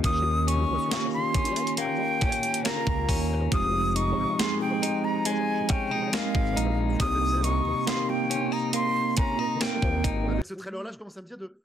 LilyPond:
<<
  \new Staff \with { instrumentName = "Flute" } { \time 4/4 \key f \minor \tempo 4 = 69 ees'''8 des'''8. c'''8. g''4 bes''8. r16 | ees'''8 des'''8 c'''16 g''8 bes''16 aes''8 g''8 f''8. r16 | ees'''8 des'''8 c'''16 g''8 bes''16 c'''8 bes''8 g''8. r16 | }
  \new Staff \with { instrumentName = "Tine electric piano" } { \time 4/4 \key f \minor <bes des' f' g'>4 <bes des' f' g'>2 <bes des' f' bes'>4 | <aes c' ees' g'>4 <aes c' ees' aes'>2 <aes c' ees' bes'>4 | <c' ees' g'>4 <bes c' ees' g'>2 <bes c' ees' bes'>4 | }
  \new Staff \with { instrumentName = "Clean electric guitar" } { \time 4/4 \key f \minor ees8 des'8 bes8 des'8 bes8 des'8 bes8 des'8 | f8 ees'8 aes8 ees'8 aes8 des'16 ees'16 aes8 ees'8 | c8 ees'8 bes8 des'16 ees'16 bes8 des'16 ees'16 bes8 ees'8 | }
  \new Staff \with { instrumentName = "Analog synth bass" } { \clef bass \time 4/4 \key f \minor ees,8. des,16 r2 r16 des,16 ees,8 | f,,8. aes,,16 r2 r16 aes,,16 bes,,8 | c,8. ees,16 r2 r16 ees,16 aes,,8 | }
  \new DrumStaff \with { instrumentName = "Drums" } \drummode { \time 4/4 <hh bd>8 hh8 <hh sn>8 <hh bd>32 hh32 hh32 hh32 hh8 <hh bd>32 hh32 hh32 hh32 <hh sn>16 bd16 <hho bd>8 | <hh bd>8 hh8 <hh sn>8 hh8 hh8 <hh bd>8 <hh sn>16 bd16 hh8 | <hh bd>8 hh8 <hh sn>8 hh8 hh8 <hh bd>8 <hh sn>16 bd16 <hh bd>8 | }
>>